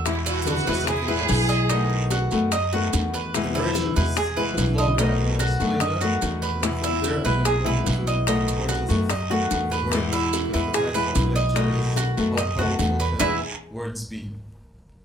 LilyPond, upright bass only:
\new Staff \with { instrumentName = "Upright bass" } { \clef bass \time 4/4 \key e \major \tempo 4 = 146 e,4. e,4. b,,4~ | b,,4. fis,4. e,4~ | e,4. e,4. b,,4~ | b,,4. fis,4. e,4~ |
e,4. b,,4. b,,4~ | b,,4. fis,4. e,4~ | e,4. e,4. b,,4~ | b,,4. fis,4. e,4 |
e,8 r2. r8 | }